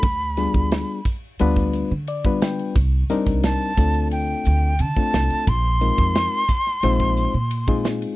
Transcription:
<<
  \new Staff \with { instrumentName = "Flute" } { \time 4/4 \key g \phrygian \tempo 4 = 88 b''4. r2 r8 | r4 a''4 g''4 a''4 | c'''2.~ c'''8 r8 | }
  \new Staff \with { instrumentName = "Reed electric piano" } { \time 4/4 \key g \phrygian << { r2. d''8 g''8 | r1 | r1 | } \\ { r8 <g b d' f' aes'>4 r8 <g b d' f' b'>8. r8 <g b d' f' b'>8. | r8 <g c' d' ees' bes'>4 <a c' d' f' a'>4. r16 <a c' d' f' a'>8. | r8 <aes c' ees' f' bes'>4 r8 <aes c' ees' f' c''>8. r8 <aes c' ees' f' aes'>8. | } >> }
  \new Staff \with { instrumentName = "Upright bass" } { \clef bass \time 4/4 \key g \phrygian d,8. d,8 r8. d,8. d4~ d16 | c,8 r16 c,8 r16 d,4 d,8 d16 r16 c,16 r16 | bes,,8. f,8 r8. bes,,8. bes,4~ bes,16 | }
  \new DrumStaff \with { instrumentName = "Drums" } \drummode { \time 4/4 <bd cymr>8 <hhp cymr sn>16 bd16 <cymr sn>8 <hhp bd cymr>8 cymr16 bd16 <hhp cymr>8 cymr16 bd16 <hhp cymr sn>16 cymr16 | <bd cymr>8 <hhp cymr sn>16 <bd cymr>16 <cymr sn>8 <hhp bd cymr>16 cymr16 cymr8 <hhp cymr>8 cymr16 bd16 <hhp cymr sn>16 cymr16 | <bd cymr>8 <hhp cymr>16 bd16 <cymr sn>8 <hhp bd cymr sn>16 sn16 cymr16 bd16 <hhp cymr>8 cymr16 bd16 <hhp cymr sn>16 cymr16 | }
>>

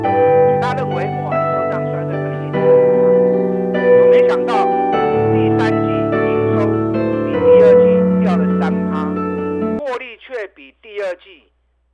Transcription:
<<
  \new Staff \with { instrumentName = "Harp" } { \time 6/8 \key g \major \tempo 4. = 49 << { g''4 fis''8 e''4 d''8 | b'4. d''4 g''8 | fis''4 e''8 d''4 c''8 | b'2. | } \\ { <b' d''>2. | <d' g'>4. <g' b'>4. | <a' d''>4. <fis' a'>4.~ | <fis' a'>2. | } >> }
  \new Staff \with { instrumentName = "Harp" } { \time 6/8 \key g \major <g, d'>16 d16 b16 d'16 g'16 d'16 b16 d16 b16 d'16 g'16 d'16 | b,,16 b,16 b16 d'16 g'16 d'16 b16 b,16 b16 d'16 g'16 d'16 | d,16 a,16 a16 d'16 a16 d'16 a16 a,16 a16 d'16 a16 d'16 | fis,16 fis16 a16 d'16 a16 a'16 d'16 a16 d'16 a'16 d'16 a16 | }
>>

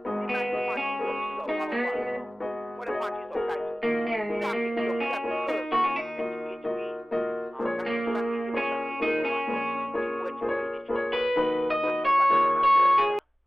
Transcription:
<<
  \new Staff \with { instrumentName = "Grand piano" } { \time 4/4 \key ees \minor \tempo 4 = 127 <ces' ges' aes' ees''>8 r8 <ces' ges' aes' ees''>8 r8 <ces' ges' aes' bes' ces''>8 r8 <ces' ges' aes' ees''>8 r8 | <bes ces' ges' aes' ees''>8 r8 <ces' ges' aes' ees''>8 r8 <ces' ges' aes' des'' ees''>8 aes''8 <ces' ges' aes' bes' ges''>8 ees''8 | <bes f' ges' ees''>8 r8 <bes f' ges' ees''>8 r8 <bes f' ges' ees''>8 r8 <bes f' ges' des'' ees''>8 r8 | <bes f' ges' bes'>8 r8 <bes f' ges' ees''>8 r8 <bes f' ges' ees''>8 r8 <bes f' ges' ees''>8 r8 |
<bes f' aes' c'' des''>8 r8 <bes f' aes' bes'>8 r8 <bes f' aes' des''>8 r8 <bes f' aes' a' bes'>8 r8 | <bes f' aes' ces'' des''>8 r8 <bes f' aes' des''>8 r8 <bes f' aes' c'' des''>8 r8 <bes f' aes' ces'' des''>8 r8 | <dis' fis' b'>8 r8 <dis' fis' b'>8 r8 <f' aes' des''>8 r8 <f' aes' c'' des''>8 r8 | }
  \new Staff \with { instrumentName = "Grand piano" } { \clef bass \time 4/4 \key ees \minor <aes,, aes,>1 | <aes,, aes,>1 | <ees, ees>1 | <ees, ees>1 |
<bes,, bes,>1 | <bes,, bes,>1 | <dis, dis>2 <ees, ees>2 | }
  \new Staff \with { instrumentName = "Clean electric guitar" } { \time 4/4 \key ees \minor r8 ces'4 des'4. ees'8 ces'8~ | ces'8 r2. r8 | bes8 aes4 bes8 bes8 des'4 ees'8 | ges'16 des'16 ees'2. r8 |
r8 bes4. des'4 ees'8 des'8~ | des'2~ des'8 r4 ces''8~ | ces''8. dis''8. des''4~ des''16 des''8. aes'8 | }
>>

